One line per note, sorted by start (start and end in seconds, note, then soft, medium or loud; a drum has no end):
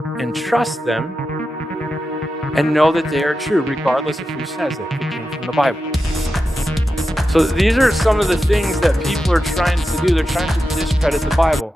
0.00 5.93 D#4 medium
0.00 11.61 D#4 medium
0.00 5.96 F#4 medium
0.00 11.61 A#4 medium
0.00 11.61 A#5 medium
0.05 0.14 D#3 medium
0.15 0.21 A#3 medium
0.36 0.39 D#3 medium
0.46 0.50 F#3 medium
0.56 0.63 D#3 medium
0.67 0.73 D#3 medium
0.98 1.01 D#3 medium
1.18 1.25 C#3 medium
1.29 1.38 D#3 medium
1.39 1.45 A#3 medium
1.60 1.64 D#3 medium
1.70 1.74 F#3 medium
1.80 1.87 D#3 medium
1.91 1.97 D#3 medium
2.22 2.26 D#3 medium
2.42 2.49 C#3 medium
2.53 2.62 D#3 medium
2.63 2.70 A#3 medium
2.84 2.88 D#3 medium
2.94 2.98 F#3 medium
3.05 3.11 D#3 medium
3.15 3.21 D#3 medium
3.46 3.50 D#3 medium
3.67 3.73 C#3 medium
3.77 3.87 D#3 medium
3.87 3.94 A#3 medium
4.08 4.12 D#3 medium
4.18 4.22 F#3 medium
4.29 4.35 D#3 medium
4.39 4.45 D#3 medium
4.70 4.74 D#3 medium
4.91 4.97 C#3 medium
5.01 5.11 D#3 medium
5.11 5.18 A#3 medium
5.32 5.36 D#3 medium
5.42 5.46 F#3 medium
5.53 5.59 D#3 medium
5.63 5.70 D#3 medium
5.94 6.01 D#3 medium
5.94 11.61 D#4 medium
5.94 11.61 A#4 medium
5.94 kick loud
5.94 closed hi-hat medium
5.94 crash loud
5.94 impact medium
6.04 6.11 D#1 medium
6.04 6.11 D#3 medium
6.04 closed hi-hat medium
6.15 6.21 D#1 loud
6.15 open hi-hat loud
6.25 6.31 D#1 loud
6.25 closed hi-hat medium
6.36 6.39 D#3 medium
6.36 kick loud
6.36 clap loud
6.36 closed hi-hat medium
6.46 6.52 D#1 medium
6.46 open hi-hat medium
6.56 6.63 D#1 loud
6.56 6.63 C#3 medium
6.56 open hi-hat loud
6.67 6.73 D#2 medium
6.67 6.76 D#3 medium
6.67 closed hi-hat medium
6.77 6.83 A#3 medium
6.77 kick loud
6.77 closed hi-hat medium
6.87 6.94 D#1 medium
6.87 closed hi-hat medium
6.98 7.04 E1 loud
6.98 7.01 D#3 medium
6.98 open hi-hat loud
7.08 7.14 D#1 medium
7.08 7.12 F#3 medium
7.08 closed hi-hat medium
7.18 7.25 D#3 medium
7.18 kick loud
7.18 clap loud
7.18 closed hi-hat medium
7.23 closed hi-hat medium
7.29 7.35 D#1 medium
7.29 7.35 D#3 medium
7.29 closed hi-hat medium
7.39 7.45 D#1 loud
7.39 open hi-hat loud
7.49 7.56 D#1 loud
7.49 closed hi-hat medium
7.60 7.64 D#3 medium
7.60 kick loud
7.60 closed hi-hat medium
7.70 7.76 D#1 medium
7.70 closed hi-hat medium
7.80 7.87 D#1 loud
7.80 7.87 C#3 medium
7.80 open hi-hat loud
7.91 7.97 D#1 loud
7.91 8.00 D#3 medium
7.91 closed hi-hat medium
8.01 8.07 A#3 medium
8.01 kick loud
8.01 clap loud
8.01 closed hi-hat medium
8.11 8.18 D#1 medium
8.11 closed hi-hat medium
8.22 8.28 D#1 loud
8.22 8.26 D#3 medium
8.22 open hi-hat loud
8.32 8.38 D#1 medium
8.32 8.36 F#3 medium
8.32 closed hi-hat medium
8.42 8.49 D#3 medium
8.42 kick loud
8.42 closed hi-hat medium
8.53 8.59 A#1 medium
8.53 8.59 D#3 medium
8.53 open hi-hat medium
8.63 8.69 A#1 loud
8.63 open hi-hat loud
8.73 8.80 A#1 medium
8.73 closed hi-hat medium
8.84 8.88 D#3 medium
8.84 kick loud
8.84 clap loud
8.84 closed hi-hat medium
8.89 closed hi-hat medium
8.94 9.00 C#2 medium
8.94 closed hi-hat medium
9.05 9.11 C#2 loud
9.05 9.11 C#3 medium
9.05 open hi-hat loud
9.15 9.21 C#2 loud
9.15 9.24 D#3 medium
9.15 closed hi-hat medium
9.25 9.32 A#3 medium
9.25 kick loud
9.25 closed hi-hat medium
9.36 9.42 D#1 medium
9.36 closed hi-hat medium
9.46 9.52 D#1 loud
9.46 9.50 D#3 medium
9.46 open hi-hat loud
9.56 9.63 D#1 loud
9.56 9.60 F#3 medium
9.56 closed hi-hat soft
9.67 9.73 D#3 medium
9.67 kick loud
9.67 clap loud
9.67 closed hi-hat medium
9.77 9.83 D#1 medium
9.77 9.83 D#3 medium
9.77 open hi-hat medium
9.87 9.94 D#1 loud
9.87 open hi-hat loud
9.98 10.04 D#2 medium
9.98 closed hi-hat medium
10.08 10.12 D#3 medium
10.08 kick loud
10.08 closed hi-hat medium
10.18 10.25 D#1 medium
10.18 closed hi-hat medium
10.29 10.35 E1 loud
10.29 10.35 C#3 medium
10.29 open hi-hat loud
10.39 10.45 D#1 medium
10.39 10.49 D#3 medium
10.39 closed hi-hat soft
10.49 10.56 A#3 medium
10.49 kick loud
10.49 clap loud
10.49 closed hi-hat soft
10.55 closed hi-hat medium
10.60 10.66 D#1 medium
10.60 closed hi-hat medium
10.70 10.76 D#1 loud
10.70 10.74 D#3 medium
10.70 open hi-hat loud
10.80 10.87 D#1 medium
10.80 10.84 F#3 medium
10.80 closed hi-hat medium
10.91 10.97 D#3 medium
10.91 kick loud
10.91 closed hi-hat medium
11.01 11.07 D#1 medium
11.01 11.07 D#3 medium
11.01 closed hi-hat medium
11.11 11.18 D#1 loud
11.11 open hi-hat loud
11.22 11.28 D#1 medium
11.22 closed hi-hat medium
11.32 11.36 D#3 medium
11.32 kick loud
11.32 clap loud
11.32 closed hi-hat medium
11.42 11.49 D#1 medium
11.42 closed hi-hat medium
11.53 11.59 D#1 loud
11.53 11.59 C#3 medium
11.53 open hi-hat loud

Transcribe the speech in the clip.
and trust them and know that they are true, regardless of who says it, if it came from the Bible. So these are some of the things that people are trying to do. They're trying to discredit the Bible.